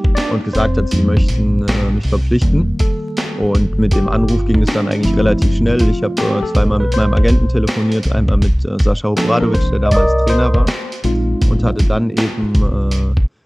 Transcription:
Already playing: tine electric piano G3 A#3 D#4 G4
0.04 kick
0.15 tine electric piano D4 D5, snare, closed hi-hat
0.53 fingered electric bass F1, tine electric piano C4 C5, closed hi-hat
0.91 fingered electric bass F2, tine electric piano G3 A#3 D#4, closed hi-hat
1.17 kick
1.28 fingered electric bass A#1, closed hi-hat
1.67 fingered electric bass A#1, snare, closed hi-hat
2.03 fingered electric bass C2, open hi-hat
2.41 fingered electric bass F1, tine electric piano D#3 G3 A#3, kick, closed hi-hat
2.79 tine electric piano A4, kick, closed hi-hat
3.17 snare, closed hi-hat
3.41 muted fingered electric bass stroke
3.55 fingered electric bass G1, kick, closed hi-hat
3.91 tine electric piano G4, kick, closed hi-hat
4.28 tine electric piano F4, closed hi-hat
4.54 tine electric piano D#4, kick
4.67 tine electric piano D4, snare, closed hi-hat
4.91 closed hi-hat
5.02 fingered electric bass G1, tine electric piano F3 A3 C4 E4, closed hi-hat
5.42 fingered electric bass G1, kick, closed hi-hat
5.79 tine electric piano F4, kick, closed hi-hat
6.17 tine electric piano G4, snare, closed hi-hat
6.42 tine electric piano A4, muted fingered electric bass stroke
6.55 fingered electric bass B1, kick, closed hi-hat
6.80 tine electric piano B4
6.92 tine electric piano C5, closed hi-hat
7.17 kick
7.28 kick, closed hi-hat
7.67 snare, closed hi-hat
7.92 closed hi-hat
8.03 fingered electric bass C2, closed hi-hat
8.28 kick
8.42 kick, closed hi-hat
8.79 kick, closed hi-hat
9.16 tine electric piano F3 A#3 D4 A4, snare, closed hi-hat
9.40 tine electric piano A#4, muted fingered electric bass stroke
9.54 fingered electric bass C2, tine electric piano C5, kick, closed hi-hat
9.91 tine electric piano D5, kick, closed hi-hat
10.28 tine electric piano C5, closed hi-hat
10.54 kick
10.67 snare, closed hi-hat
10.92 closed hi-hat
11.04 fingered electric bass A#1, tine electric piano G#3 C4 D#4 F4, closed hi-hat
11.42 fingered electric bass A#1, kick, closed hi-hat
11.79 kick, closed hi-hat
12.17 snare, closed hi-hat
12.42 muted fingered electric bass stroke
12.55 fingered electric bass C2, kick, closed hi-hat
12.91 closed hi-hat
13.17 kick

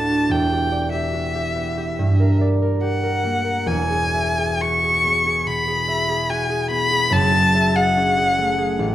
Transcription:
Already playing: harp D2 A2 D4 E4 A4, violin A5
0.11 harp F#4
0.29 harp E1 E2, violin G5
0.51 harp G4
0.72 harp D5
0.92 harp G4, violin E5
1.13 harp F#4
1.35 harp G4
1.56 harp B3
1.77 harp G4
1.99 harp G2
2.20 harp A#4
2.41 harp D5
2.62 harp A#4
2.82 harp G4, violin F#5
3.03 harp A#4
3.24 harp A#3
3.44 harp A#4
3.66 harp E1 E2, violin G#5
3.89 harp G#4
4.14 harp E5
4.38 harp G#4
4.61 harp F#4, violin C#6
4.84 harp G#4
5.04 harp B3
5.26 harp G#4
5.47 harp B2, violin B5
5.67 harp G#4
5.88 harp E5
6.09 harp G#4
6.30 harp F#4, violin G#5
6.50 harp G#4
6.71 harp B3, violin B5
6.91 harp G#4
7.10 harp F#1 F#2, violin A5
7.33 harp G#4
7.55 harp E5
7.75 harp G#4, violin F#5
7.97 harp C#4
8.18 harp G#4
8.38 harp A3
8.58 harp G#4
8.79 harp A1

